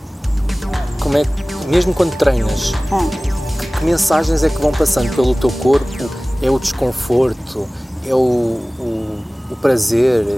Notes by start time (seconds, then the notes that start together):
0.24 G1 G2 G4, kick, closed hi-hat
0.37 F2, closed hi-hat
0.49 G3, cross-stick, snare, open hi-hat
0.62 F1 G3, cross-stick, closed hi-hat
0.74 A#2, kick, clap, closed hi-hat
0.82 D5
0.87 closed hi-hat
0.99 G1 A2, open hi-hat
1.12 G2, snare, closed hi-hat
1.24 F2, kick, closed hi-hat
1.31 A5
1.37 G1 G3, closed hi-hat
1.49 G3, open hi-hat
1.62 A#2, closed hi-hat
1.74 kick, clap, closed hi-hat
1.87 G1 A2, closed hi-hat
1.99 G2, open hi-hat
2.12 F2, cross-stick, closed hi-hat
2.24 G1 G3, kick, closed hi-hat
2.37 G3, closed hi-hat
2.49 A#2, cross-stick, snare, open hi-hat
2.62 F1, cross-stick, closed hi-hat
2.74 A2, kick, clap, closed hi-hat
2.87 G2, closed hi-hat
2.99 G1 F2, clap, open hi-hat
3.12 G3, snare, closed hi-hat
3.24 G3, kick, closed hi-hat
3.37 G1 A#2, closed hi-hat
3.49 kick, open hi-hat
3.62 A2, snare, closed hi-hat
3.74 G2, kick, clap, closed hi-hat
3.87 G1 F2, closed hi-hat
3.99 G3, open hi-hat
4.12 G3, cross-stick, open hi-hat
4.24 G1 A#2 A#3 A#4, kick, closed hi-hat
4.37 closed hi-hat
4.49 A2, cross-stick, snare, open hi-hat
4.62 F1 G2, cross-stick, closed hi-hat
4.74 F2, kick, clap, closed hi-hat
4.87 G3, closed hi-hat
4.99 G1 G3, open hi-hat
5.12 A#2, snare, closed hi-hat
5.24 kick, closed hi-hat
5.37 G1 A2, closed hi-hat
5.49 G2, open hi-hat
5.62 F2 A#5, closed hi-hat
5.74 G3, kick, clap, closed hi-hat
5.87 G1 G3, closed hi-hat
5.99 A#2, open hi-hat
6.12 cross-stick, closed hi-hat
6.24 G1 A2, kick, closed hi-hat
6.37 G2, closed hi-hat
6.49 F2, cross-stick, snare, open hi-hat
6.62 F1 G3, cross-stick, closed hi-hat
6.74 G3, kick, clap, closed hi-hat
6.87 A#2, closed hi-hat
6.99 G1, clap, open hi-hat
7.12 A2, snare, closed hi-hat
7.24 G2, kick, closed hi-hat
7.37 G1 F2, snare, closed hi-hat
7.49 F2, kick, open hi-hat
7.62 G2, snare, closed hi-hat
7.74 G2, kick, clap, closed hi-hat
7.87 D2 C3, closed hi-hat
7.99 F2, open hi-hat
8.12 G3, open hi-hat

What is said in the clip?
como é que, mesmo quando treinas, hum. que, que, mensagens é que vão passando pelo teu corpo? É o desconforto? É o, o, o prazer?